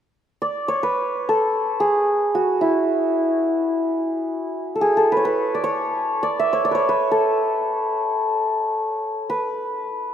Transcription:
0.42 0.74 D5 medium
0.68 3.24 C#5 medium
0.83 3.56 B4 medium
1.29 1.86 A4 medium
1.80 4.81 G#4 medium
2.35 5.60 F#4 medium
2.61 6.09 E4 medium
4.75 4.87 A4 soft
4.81 5.03 G#4 medium
4.97 7.11 A4 medium
5.12 5.25 B4 medium
5.17 5.61 C#5 medium
5.25 6.71 B4 medium
5.55 5.70 D5 medium
5.64 6.29 C#5 medium
6.23 6.59 D5 medium
6.39 8.69 E5 medium
6.53 6.71 C#5 medium
6.65 6.81 D5 medium
6.71 6.88 B4 medium
6.71 9.30 C#5 medium
6.89 9.29 B4 medium
7.11 10.04 A4 medium
9.30 10.13 B4 medium

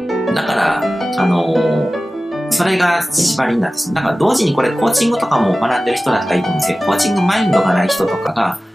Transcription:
0.00 0.10 B3 soft
0.09 0.28 F#3 medium
0.09 0.28 A4 medium
0.27 0.47 A3 soft
0.27 0.46 C#5 medium
0.46 0.65 A4 medium
0.46 0.82 D5 medium
0.65 0.83 D4 soft
0.82 1.00 G3 medium
0.82 1.00 E5 medium
1.01 1.20 B3 soft
1.01 1.19 F#5 medium
1.18 1.38 G4 medium
1.18 1.41 G5 medium
1.38 1.56 E4 soft
1.55 1.73 A3 medium
1.55 1.93 B4 medium
1.75 1.94 A3 soft
1.93 2.13 G4 soft
1.93 2.31 C#5 medium
2.13 2.31 E4 soft
2.31 2.50 D3 medium
2.31 3.23 D5 medium
2.50 2.70 A3 soft
2.70 2.89 F#4 soft
2.89 3.09 D4 soft
3.08 3.26 D3 soft
3.28 3.47 A3 soft
3.47 3.66 F#4 soft
3.65 3.85 D4 soft
3.84 4.02 D3 soft
4.02 4.22 A3 soft
4.22 4.42 F#4 soft
4.41 4.60 D4 soft
4.59 5.32 D3 medium
4.59 4.78 A4 medium
4.78 4.97 B4 medium
4.97 5.16 C#5 medium
5.16 5.35 E5 medium
5.35 5.88 D4 soft
5.35 5.88 F#4 soft
5.35 5.53 D5 medium
5.54 5.72 E5 medium
5.71 5.89 F#5 medium
5.90 6.08 G5 medium
6.08 6.80 F#2 soft
6.08 6.78 A3 soft
6.08 6.78 C#4 soft
6.08 6.78 F#4 soft
6.08 6.26 A5 medium
6.27 6.45 G5 medium
6.44 6.63 F#5 medium
6.63 6.81 E5 medium
6.81 7.52 G2 medium
6.81 6.99 D5 loud
6.99 7.18 F#5 medium
7.17 7.35 G5 medium
7.36 7.54 F#5 medium
7.53 8.27 G3 medium
7.53 7.71 E5 loud
7.72 7.90 D5 medium
7.89 8.07 C#5 medium
8.08 8.26 A4 medium

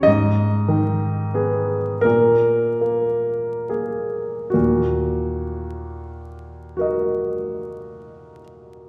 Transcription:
0.03 1.99 G#2 soft
0.03 2.02 D#5 medium
0.68 1.75 D#3 soft
1.34 2.00 B3 soft
1.34 2.00 G#4 soft
2.01 4.50 A#2 soft
2.01 4.52 A#4 medium
2.81 3.68 A#3 soft
3.69 4.49 A#3 soft
3.69 4.49 G#4 soft
4.50 8.41 D#2 soft
4.50 8.41 A#2 soft
4.50 6.75 F#4 soft
6.77 8.88 F#4 soft
6.77 8.88 A#4 soft
6.81 8.88 D#5 soft

